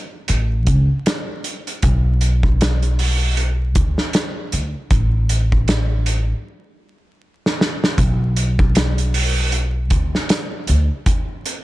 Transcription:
0.28 A1, closed hi-hat
0.67 C#2, kick, closed hi-hat
1.06 snare, closed hi-hat
1.44 closed hi-hat
1.67 closed hi-hat
1.82 B1, kick, closed hi-hat
2.21 closed hi-hat
2.43 kick
2.61 snare, closed hi-hat
2.83 closed hi-hat
2.99 open hi-hat
3.37 closed hi-hat
3.75 D2, kick, closed hi-hat
3.98 snare
4.13 snare, closed hi-hat
4.52 D2, closed hi-hat
4.90 A1, kick, closed hi-hat
5.29 closed hi-hat
5.52 kick
5.68 snare, closed hi-hat
6.06 closed hi-hat
7.46 snare
7.61 snare
7.84 snare
7.98 B1, kick, closed hi-hat
8.36 closed hi-hat
8.59 kick
8.75 snare, closed hi-hat
8.98 closed hi-hat
9.14 open hi-hat
9.52 closed hi-hat
9.90 D2, kick, closed hi-hat
10.15 snare
10.29 snare, closed hi-hat
10.67 D2, closed hi-hat
11.06 kick, closed hi-hat
11.46 closed hi-hat

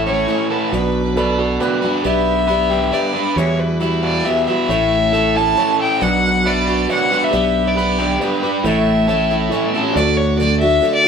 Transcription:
Already playing: A1 A2 C#4 E4 A4 C#5
0.06 A3 C#4 E4 C#5
0.28 E3 A3 C#4 E4 A4 C#5
0.50 A4 B4
0.72 B1 B2 F#3 B3 D4 F#4 B4 D5
1.13 F#3 F#4 A4 B4 C#5
1.17 B3 D4 F#4 B4 D5
1.38 F#4 A4 D5
1.60 F#3 B3 D4 F#4 B4 D5
1.81 B3 D4 F#4 B4
2.03 B1 B3 D4 G4 B4 D5 E5
2.49 B3 D4 G4 B4 D5
2.70 D4 G4 B4
2.92 B3 D4 G4 B4 D5
3.16 D4 G4 B4
3.36 E2 E3 G3 B3 E4 F#4 G4 B4 C#5 E5
3.59 B4
3.80 G3 B3 E4 F#4 G4 E5
4.03 F#4 D5
4.25 G3 B3 E4 F#4 G4 E5
4.47 G3 B3 E4 F#4 E5
4.68 A1 A2 A3 C#4 E4 A4 C#5
4.72 A4
5.11 A3 C#4 E4 A4 E5
5.16 E4 A4
5.36 C#4 E4 A4 A5
5.56 A3 C#4 E4 A4 C#5
5.80 A4 G5
5.99 B1 B2 F#3 B3 D4 F#4 B4 D5 F#5
6.03 B4
6.44 B3 D4 F#4 B4 D5 E5
6.48 F#4 B4
6.67 B3 D4 F#4 B4
6.88 B3 D4 F#4 B4 C#5
6.92 F#5
7.11 B3 D4 F#4 B4
7.24 E5
7.31 B1 B3 D4 G4 B4 D5
7.68 D5
7.75 B3 D4 G4 B4 E5
7.80 B4
7.99 D4 G4 B4
8.19 B3 D4 G4 B4 D5
8.23 B4
8.43 D4 G4 B4
8.63 A1 A2 A3 C#4 E4 A4 C#5 E5
9.07 A3 C#4 E4 A4 C#5
9.31 C#4 E4 A4
9.49 A3 C#4 E4 A4 C#5
9.54 E4 A4
9.63 G3 A3
9.68 B3 C4
9.74 C#4 D4 E4 A4
9.80 F4 G4
9.85 A4 B4
9.91 D4 F#4 A4 C5 D5
9.95 D2 D3 A3 D4 F#4 D5
10.17 C#5
10.37 D3 A3 D4 F#4 A4 D5
10.42 D4 F#4
10.60 A3 D4 F#4 E5
10.82 D3 A3 D4 F#4 A4 D5
10.94 D5
11.03 F#4

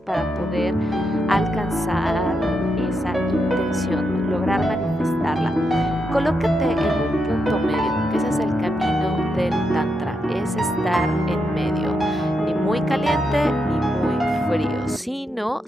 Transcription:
Already playing: D2 F#3 A3 D4
0.09 E5
0.14 D2 D5
0.37 F#3
0.55 A3 D4
0.74 A2
0.92 F#3 G5
1.13 A3 D4
1.31 A1 F#5
1.53 A3
1.71 C#4 E4
1.90 E2
2.06 A3 E5
2.25 C#4 E4
2.42 B1 D5
2.61 F#3
2.79 B3 D4
2.97 F#2
3.14 F#3 C#5
3.33 B3 D4
3.51 B4
3.70 F#2
3.91 B3 D4
4.09 F#3
4.28 F#2
4.46 B3 D4
4.57 G1 F#5
4.62 E5
4.83 E3
5.00 B3 E4
5.21 G2
5.36 E3 G5
5.56 B3 E4
5.71 A1 F#5
5.91 E3
6.08 C#4 E4
6.27 E2
6.44 E3 E5
6.63 C#4 E4
6.78 D2 D5
6.85 E5
6.90 D5
6.96 D3
7.13 D4 F#4
7.30 A2
7.46 D3 B4
7.63 D4 F#4
7.74 B5
7.78 A5
7.96 A2
8.14 D4 F#4
8.30 D3
8.49 A2
8.65 D4 F#4
8.81 D#2 F#5
9.01 F#3
9.17 A#3 F#4
9.36 A#2
9.52 F#3 G#5
9.69 A#3 F#4
10.05 A#2
10.23 A#3 F#4
10.41 F#3
10.58 A#2 A#5
10.77 A#3 F#4
10.94 D#2 C6
11.13 F#3
11.30 G#3 G#4
11.48 D#3
11.65 F#3
11.84 G#3 G#4
12.00 G#5
12.19 D#3
12.38 G#3 G#4
12.55 F#3
12.73 D#3
12.90 G#3 G#4
13.06 C#2 A#5
13.27 G#3
13.45 B3 G#4
13.65 G#2
13.82 G#3 G#5
14.03 B3 G#4
14.20 F5
14.43 G#2
14.63 B3 G#4
14.87 G#3

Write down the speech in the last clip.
para poder alcanzar esa intención, lograr manifestarla. Colócate en un punto medio, que ese es el camino del Tantra, es estar en medio, ni muy caliente ni muy frío, sino